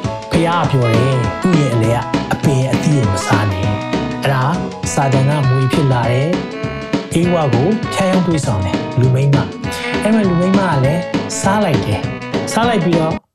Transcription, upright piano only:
X:1
M:4/4
L:1/8
Q:"Swing" 1/4=200
K:E
V:1 name="Upright piano"
[cea] [cea] [ce] [cea] [cea] [cea] [cea] [cea] | [Beg] [Bg] [Beg] [Beg] [Beg] [Beg] [Beg] [Beg] | [Beg] [Beg] [Beg] [Beg] [Beg] [Beg] [eg] [Beg] | [Bdf] [Bdf] [Bdf] [Bdf] [Bdf] [Bdf] [Bdf] [Bdg] |
z8 | z8 | z8 | z8 |
[Beg] [eg] [Beg] [Beg] [Beg] [Beg] [eg] [Beg] | [cea] z [cea] [cea] [cea] [cea] [ca] [cea] | [Bdf] [Bdf] [Bdf] [Bdf] [Bdf] [Bdf] [Bdf] [Bdf] |]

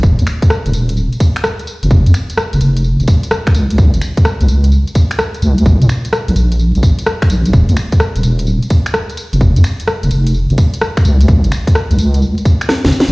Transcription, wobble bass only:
X:1
M:4/4
L:1/16
Q:"Swing 16ths" 1/4=128
K:Dblyd
V:1 name="Wobble bass" clef=bass
E,,, E,, z3 E,,, E,,,3 z6 F,,, | F,,, F,, z3 F,,, F,,,3 F,,, z4 D,,2 | D,, A,,, z3 D,, D,,3 z4 z D,,2 | B,,, B,, z3 B,,, B,,,3 B,,, z4 B,,,2 |
E,,, E,, z3 E,,, E,,,3 z6 F,,, | F,,, F,, z3 F,,, F,,,3 F,,, z4 D,,2 | D,, A,,, z3 D,, D,,3 z4 A,,, z A,,, |]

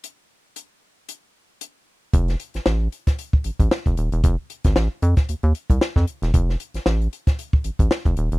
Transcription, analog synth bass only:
X:1
M:4/4
L:1/16
Q:"Swing 16ths" 1/4=114
K:Fmix
V:1 name="Analog synth bass" clef=bass
z16 | F,,,2 z A,,, A,,,2 z4 A,,, A,,, z F,,, E,,, =E,,, | F,,, z2 _A,,, =A,,, z F,, z E,, E,, z C,, z F,, z =E,,, | F,,,2 z A,,, A,,,2 z4 A,,, A,,, z F,,, E,,, =E,,, |]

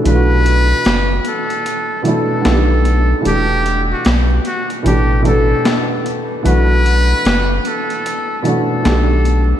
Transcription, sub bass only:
X:1
M:4/4
L:1/8
Q:"Swing 16ths" 1/4=75
K:Bm
V:1 name="Sub bass" clef=bass
B,,,2 F,,, z3 B,,,2 | E,,,2 B,,, z A,,,2 z2 | B,,,2 F,,, z3 B,,,2 |]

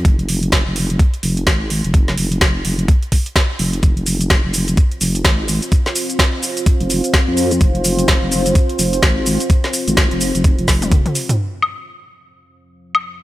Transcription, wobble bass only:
X:1
M:4/4
L:1/16
Q:"Swing 16ths" 1/4=127
K:Fm
V:1 name="Wobble bass" clef=bass
F,,,4 F,,, F,,,3 z2 F,,,2 A,,,3 F,,,- | F,,,2 F,,,2 F,,,2 F,,,2 z6 F,,,2 | F,,,4 F,,, F,,,3 z2 F,,,2 A,,,3 z | z8 z F,,,2 z2 F,,3 |
F,,,4 F,,, F,,,3 z2 F,,,2 A,,,3 z | z3 A,,,2 F,,,2 F,,,2 F,,,4 z3 | z16 |]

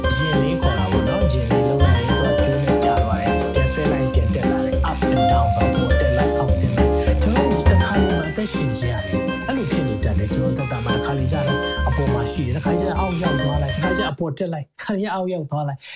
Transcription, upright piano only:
X:1
M:4/4
L:1/8
Q:1/4=205
K:Cm
V:1 name="Upright piano"
z2 [CEG] z3 [CEG] z | z2 [DFA] z3 [DFA] z | z2 [DFA] z3 [DFA] z | z2 [CEG] z3 [CEG] z |
z2 [CEG] z3 [CEG] z | z2 [DFA] z3 [DFA] z | z2 [DFA] z3 [DFA] z | z2 [CEG] z3 [CEG] z |
z2 [CEG] z3 [CEB] z | z2 [DFA] z3 [DFA] z | z2 [DFA] z3 [DFA] z | z2 [CEG] z3 [CEG] z |]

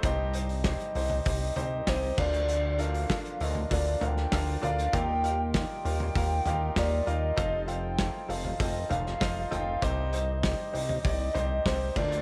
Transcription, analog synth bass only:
X:1
M:4/4
L:1/16
Q:1/4=98
K:Cdor
V:1 name="Analog synth bass" clef=bass
C,,4- C,, z C,,2 C,,2 C,,2 C,,2 D,,2- | D,,4- D,, z D,,2 D,,2 D,,2 D,,2 D,,2 | E,,4- E,, z E,,2 E,,2 E,,2 E,,2 E,,2 | F,,,4- F,,, z F,,,2 F,,,2 F,,,2 F,,,2 F,,,2 |
C,,4- C,, z C,,2 C,,2 C,,2 C,,2 D,,2 |]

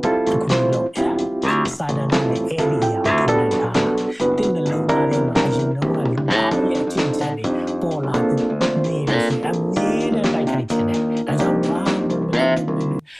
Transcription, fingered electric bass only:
X:1
M:7/8
L:1/16
Q:1/4=129
K:F
V:1 name="Fingered electric bass" clef=bass
F,,, z A,,,2 C,, A,,,2 z E,,,3 z D,,2 | F,,, z A,,,2 C,, A,,,2 z E,,,3 z D,,2 | G,,, z =B,,,2 D,, B,,,2 z ^F,,,3 z A,,,2 | C,, z E,,2 G,, E,,2 z B,,,3 z A,,2 |
[K:Fmix] F,,3 F,,3 D, z F,,4- F,, =B,,, | B,,,3 D,,3 B,,,2 B,,2 z B,,,3 | E,,3 E,,3 C, z E,,4- E,, D,, | C,,3 F,,3 C,,2 C,2 z C,,3 |]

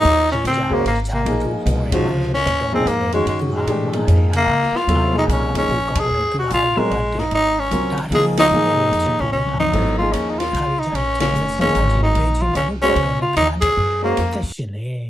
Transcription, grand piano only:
X:1
M:3/4
L:1/8
Q:"Swing" 1/4=149
K:Ebdor
V:1 name="Grand piano"
z3 [A,DGc] z2 | [F,B,EA]3 [E,A,DG] z2 | z [F,B,EA] z [E,A,DG]3 | [_F,=A,=D=G] [=F,B,E_A]2 z3 |
[G,_C_F=A] [=F,B,E_A]2 [F,B,EA] z2 | z3 [G,CFB] z2 | z2 [G,CFB] z [F,B,EA] z | [F,B,EA]3 z3 |
[G,_C_F=A] [=F,B,E_A]2 z3 | z3 [F,B,EA] z2 | z3 [A,DGc] z2 | z3 [A,DGc] z2 |]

